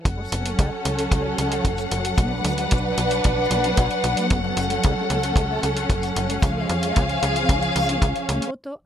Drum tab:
HH |x-xxx-xxx-xxxxxx|x-xxx-xxx-xxxxxx|x-xxx-xxx-xxxxxx|x-xxxxxxxxxxxxxx|
BD |o---o---o---o---|o---o---o---o---|o---o---o---o---|o---o---o---o---|